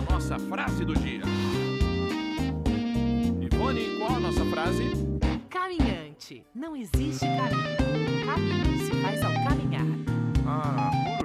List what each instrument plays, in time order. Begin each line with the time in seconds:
0.09 fretless electric bass C2, tine electric piano G3 C4 D4 D#4 A#4, kick, closed hi-hat
0.39 closed hi-hat
0.67 fretless electric bass A#1, tine electric piano G3 C4 D4 D#4 A#4, closed hi-hat
0.95 fretless electric bass D#2, kick, snare, closed hi-hat
1.23 fretless electric bass G2, tine electric piano G3 C4 D4 D#4 A#4, closed hi-hat
1.27 lead electric guitar F4
1.52 fretless electric bass C3, lead electric guitar G4, closed hi-hat
1.80 fretless electric bass F2, tine electric piano G#3 A#3 C4 D#4 G4, kick, closed hi-hat
2.09 lead electric guitar D#4, closed hi-hat
2.37 fretless electric bass D#2, tine electric piano G#3 A#3 C4 D#4 A#4, lead electric guitar C4, closed hi-hat
2.66 fretless electric bass G#2, lead electric guitar A#3, kick, snare, closed hi-hat
2.94 fretless electric bass C2, tine electric piano G#3 A#3 C4 D#4 A#4, closed hi-hat
3.23 fretless electric bass F2, closed hi-hat
3.51 fretless electric bass D#2, tine electric piano G3 A#3 D4 D#4 F4, lead electric guitar G4, kick, closed hi-hat
3.80 closed hi-hat
4.08 fretless electric bass D2, tine electric piano G3 A#3 D4 D#4 F4, lead electric guitar F4, closed hi-hat
4.37 fretless electric bass G2, kick, snare, closed hi-hat
4.64 fretless electric bass A#1, tine electric piano G3 A#3 D4 D#4 G4, closed hi-hat
4.93 fretless electric bass C#2, closed hi-hat
5.21 fretless electric bass C2, tine electric piano A#3 C4 D#4, lead electric guitar A#3 C4 D#4, kick, snare
5.79 fretless electric bass C2, tine electric piano A#3 C4 D#4, lead electric guitar A#3 C4 D#4, kick, snare
6.94 fretless electric bass C3, kick, crash
7.21 fretless electric bass C3, tine electric piano D#3 A#3 C4 D4 G4, lead electric guitar F5, ride
7.38 lead electric guitar D5
7.50 fretless electric bass C3, lead electric guitar D#5, ride
7.65 lead electric guitar D5, muted fretless electric bass stroke
7.79 fretless electric bass C3, tine electric piano D#3 A#3 C4 D4 G4, lead electric guitar C5, kick, snare, ride
7.94 fretless electric bass D#3, lead electric guitar A4
8.07 fretless electric bass C3, lead electric guitar A#4, ride
8.22 lead electric guitar G#4, muted fretless electric bass stroke
8.35 fretless electric bass G2, tine electric piano D#3 A#3 C4 D4 F4, lead electric guitar G4, ride
8.51 lead electric guitar F4
8.64 fretless electric bass C3, lead electric guitar D#4, kick, ride
8.80 lead electric guitar G4
8.92 fretless electric bass C3, tine electric piano D#3 A#3 C4 D4 G4, lead electric guitar A#4, ride
9.07 lead electric guitar D5
9.22 fretless electric bass A#2, lead electric guitar D#5, ride
9.36 lead electric guitar G5
9.49 fretless electric bass C3, tine electric piano D#3 A#3 C4 D4 G4, kick, snare, ride
9.64 fretless electric bass C3
9.79 fretless electric bass D#3, ride
10.06 fretless electric bass A#2, tine electric piano D#3 A#3 C4 D4 A#4, ride
10.35 fretless electric bass C3, kick, ride
10.64 fretless electric bass C3, tine electric piano D#3 A#3 C4 D4 A#4, ride
10.78 lead electric guitar G#5
10.92 fretless electric bass C3, lead electric guitar G5, ride
11.07 lead electric guitar F5, muted fretless electric bass stroke